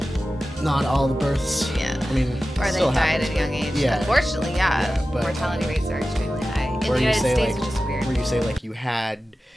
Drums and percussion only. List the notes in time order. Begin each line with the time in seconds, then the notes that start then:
0.01 snare, closed hi-hat
0.15 kick, closed hi-hat
0.41 snare, closed hi-hat
0.56 closed hi-hat
0.81 snare, closed hi-hat
0.95 kick, closed hi-hat
1.21 snare, closed hi-hat
1.36 kick, closed hi-hat
1.61 snare, closed hi-hat
1.75 kick, closed hi-hat
2.02 snare, closed hi-hat
2.16 kick, closed hi-hat
2.42 snare, closed hi-hat
2.56 kick, closed hi-hat, tambourine
2.82 snare, closed hi-hat, tambourine
2.96 kick, clap, closed hi-hat, tambourine
3.22 snare, closed hi-hat, tambourine
3.36 kick, closed hi-hat, tambourine
3.62 snare, closed hi-hat, tambourine
3.76 clap, closed hi-hat, tambourine
4.01 snare, closed hi-hat, tambourine
4.16 kick, closed hi-hat, tambourine
4.41 snare, closed hi-hat, tambourine
4.55 kick, clap, closed hi-hat, tambourine
4.81 snare, closed hi-hat, tambourine
4.96 kick, closed hi-hat, tambourine
5.21 snare, closed hi-hat, tambourine
5.36 clap, closed hi-hat, tambourine
5.61 snare, closed hi-hat, tambourine
5.76 kick, closed hi-hat, tambourine
6.01 snare, closed hi-hat, tambourine
6.16 kick, clap, closed hi-hat, tambourine
6.41 snare, closed hi-hat, tambourine
6.56 kick, closed hi-hat, tambourine
6.82 snare, closed hi-hat, tambourine
6.96 clap, closed hi-hat, tambourine
7.21 snare, closed hi-hat, tambourine
7.36 kick, closed hi-hat, tambourine
7.62 snare, closed hi-hat, tambourine
7.76 kick, clap, closed hi-hat, tambourine
8.02 snare, closed hi-hat, tambourine
8.15 kick, closed hi-hat, tambourine
8.42 snare, closed hi-hat, tambourine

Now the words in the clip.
not all the births. yeah I mean, or they died happens, at a young age. Yeah, Unfortunately, yeah. Yeah, but, mortality uh, rates are extremely high in the United States, like- which is weird. where you say like you had